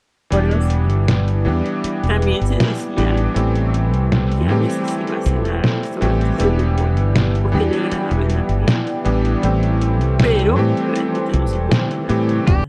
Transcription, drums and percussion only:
0.32 closed hi-hat
0.51 closed hi-hat
0.70 closed hi-hat
0.90 closed hi-hat
1.08 snare, closed hi-hat
1.28 closed hi-hat
1.66 closed hi-hat
1.84 closed hi-hat
2.03 closed hi-hat
2.22 closed hi-hat
2.42 closed hi-hat
2.60 snare, closed hi-hat
2.79 closed hi-hat
2.98 closed hi-hat
3.17 closed hi-hat
3.36 closed hi-hat
3.55 closed hi-hat
3.74 closed hi-hat
3.94 closed hi-hat
4.12 snare, closed hi-hat
4.31 closed hi-hat
4.70 closed hi-hat
4.88 closed hi-hat
5.07 closed hi-hat
5.26 closed hi-hat
5.45 closed hi-hat
5.64 snare, closed hi-hat
5.83 closed hi-hat
6.02 closed hi-hat
6.21 closed hi-hat
6.40 closed hi-hat
6.59 closed hi-hat
6.78 closed hi-hat
6.97 closed hi-hat
7.16 snare, closed hi-hat
7.35 closed hi-hat
7.73 closed hi-hat
7.92 closed hi-hat
8.11 closed hi-hat
8.30 closed hi-hat
8.49 closed hi-hat
8.68 snare, closed hi-hat
8.87 closed hi-hat
9.06 closed hi-hat
9.25 closed hi-hat
9.43 closed hi-hat
9.63 closed hi-hat
9.81 closed hi-hat
10.01 closed hi-hat
10.20 snare, closed hi-hat
10.39 closed hi-hat
10.77 closed hi-hat
10.96 closed hi-hat
11.15 closed hi-hat
11.34 closed hi-hat
11.53 closed hi-hat
11.72 snare, closed hi-hat
11.91 closed hi-hat
12.09 closed hi-hat
12.29 closed hi-hat
12.47 kick, closed hi-hat

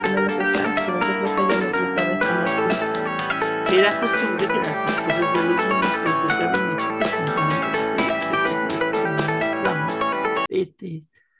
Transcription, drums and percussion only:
0.05 kick, closed hi-hat
0.29 closed hi-hat
0.53 snare, closed hi-hat
0.78 kick, snare, closed hi-hat
1.02 kick, closed hi-hat
1.26 closed hi-hat
1.50 snare, closed hi-hat
1.75 closed hi-hat
1.99 kick, closed hi-hat
2.23 kick, closed hi-hat
2.47 closed hi-hat
2.70 snare, closed hi-hat
2.95 kick, closed hi-hat
3.19 kick, closed hi-hat
3.43 closed hi-hat
3.67 snare, closed hi-hat
3.91 kick, closed hi-hat
4.17 snare, closed hi-hat
4.39 kick, closed hi-hat
4.64 closed hi-hat
4.88 snare, closed hi-hat
5.11 kick, snare, closed hi-hat
5.35 kick, snare, closed hi-hat
5.59 closed hi-hat
5.83 snare, closed hi-hat
6.07 closed hi-hat
6.31 kick, closed hi-hat
6.55 kick, closed hi-hat
6.79 closed hi-hat
7.04 snare, closed hi-hat
7.27 kick, closed hi-hat
7.50 kick, snare, closed hi-hat
7.75 snare, closed hi-hat
7.98 snare, closed hi-hat
8.22 kick, closed hi-hat
8.47 closed hi-hat
8.70 kick, closed hi-hat
8.94 closed hi-hat
9.18 snare, closed hi-hat
9.41 kick, closed hi-hat
9.65 kick, closed hi-hat
9.89 closed hi-hat

